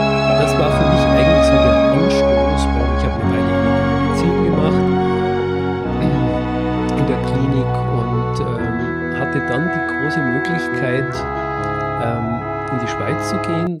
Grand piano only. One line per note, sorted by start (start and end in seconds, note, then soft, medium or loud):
0.00 0.66 C#2 medium
0.00 0.72 C#4 medium
0.00 0.11 G#4 medium
0.00 0.30 C#5 medium
0.00 0.54 G#5 medium
0.30 0.95 C#5 medium
0.71 3.18 C#2 medium
1.10 1.78 C#4 soft
1.53 2.20 C#5 medium
1.96 2.62 G#4 medium
2.37 3.04 G#5 medium
2.81 3.22 C#5 medium
3.24 5.85 F#2 medium
3.66 4.36 C#4 medium
4.10 4.80 A#4 soft
4.53 5.25 C#5 soft
4.97 5.69 F#5 medium
5.40 5.87 A#4 soft
5.85 8.53 B1 medium
6.33 7.07 B3 soft
6.77 7.51 A4 soft
7.23 7.96 B4 soft
7.69 8.41 F#5 soft
8.13 8.58 A4 soft
8.58 11.12 E2 medium
8.79 9.14 F#4 soft
9.02 9.36 B3 soft
9.23 9.58 E5 soft
9.44 9.66 F#5 soft
9.65 10.00 E5 soft
9.87 10.22 B3 soft
10.09 10.43 E5 soft
10.28 10.64 F#4 soft
10.51 10.85 B3 soft
10.72 11.07 B2 soft
10.93 11.15 E5 soft
11.14 13.65 C#2 medium
11.35 11.70 E4 soft
11.58 11.92 G#2 soft
11.78 12.13 E5 soft
12.01 12.22 F#5 soft
12.24 12.57 E5 soft
12.45 12.78 E4 soft
12.65 12.99 E5 soft
12.88 13.21 E4 soft
13.09 13.42 G#2 soft
13.29 13.62 E4 soft
13.50 13.67 E5 soft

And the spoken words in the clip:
Das war für mich eigentlich so der Anstoß, warum ich habe eine Weile innere Medizin gemacht in der Klinik und ähm, hatte dann die große Möglichkeit, ähm, in die Schweiz zu gehen.